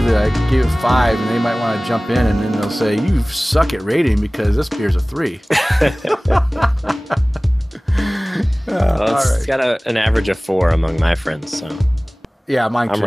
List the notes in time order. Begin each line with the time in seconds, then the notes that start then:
Already playing: C#3 F#3 G#3 A#3 C#4 F4 G#4 F5
0.08 F#4, kick, closed hi-hat, tambourine
0.25 F#1, closed hi-hat
0.35 A#1, snare, clap, closed hi-hat, tambourine
0.52 kick, closed hi-hat
0.63 D#2 F#4, closed hi-hat, tambourine
0.79 closed hi-hat
0.89 F#1 F#3 A#3 C#4 F4 F5, kick, snare, crash
2.16 F#1 A#3 C#4 F#5, kick, snare, crash
2.54 snare
2.71 snare
2.81 snare
2.98 snare
3.08 kick, closed hi-hat
3.25 closed hi-hat
3.35 closed hi-hat
3.52 kick, closed hi-hat
3.63 snare, clap, closed hi-hat
3.80 closed hi-hat
3.90 closed hi-hat
4.07 kick, closed hi-hat
4.17 closed hi-hat
4.34 snare, closed hi-hat
4.45 kick, closed hi-hat
4.62 closed hi-hat
4.72 snare, clap, closed hi-hat
4.89 kick, closed hi-hat
4.99 closed hi-hat
5.16 closed hi-hat
5.26 closed hi-hat
5.43 closed hi-hat
5.53 closed hi-hat
5.70 kick, closed hi-hat
5.81 snare, clap, closed hi-hat
5.98 closed hi-hat
6.09 closed hi-hat
6.25 kick, closed hi-hat
6.35 kick, closed hi-hat
6.52 snare, closed hi-hat
6.62 kick, closed hi-hat
6.79 closed hi-hat
6.89 snare, clap, closed hi-hat
7.06 closed hi-hat
7.17 kick, closed hi-hat
7.34 closed hi-hat
7.44 kick, closed hi-hat
7.61 closed hi-hat
7.71 closed hi-hat
7.88 kick, closed hi-hat
7.98 snare, clap, closed hi-hat
8.15 closed hi-hat
8.26 closed hi-hat
8.43 kick, closed hi-hat
8.53 closed hi-hat
8.69 snare, closed hi-hat
8.80 kick, closed hi-hat
8.97 closed hi-hat
9.07 snare, clap, closed hi-hat
9.25 kick, closed hi-hat
9.35 closed hi-hat
9.52 closed hi-hat
9.62 closed hi-hat
9.79 closed hi-hat
9.89 closed hi-hat
10.06 kick, closed hi-hat
10.16 snare, clap, closed hi-hat
10.34 closed hi-hat
10.44 closed hi-hat
10.61 kick, closed hi-hat
10.71 kick, closed hi-hat
10.88 snare, closed hi-hat
10.98 kick, closed hi-hat
11.15 closed hi-hat
11.25 snare, closed hi-hat
11.42 snare, closed hi-hat
11.53 snare, closed hi-hat
11.70 snare, closed hi-hat
11.80 kick, closed hi-hat
11.97 closed hi-hat
12.08 closed hi-hat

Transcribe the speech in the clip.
that I gave it five, and they might want to jump in, and then they'll say you suck at rating because this beer's a three. Uh, well, it's right. got a, an average of four among my friends. So yeah, mine I'm too.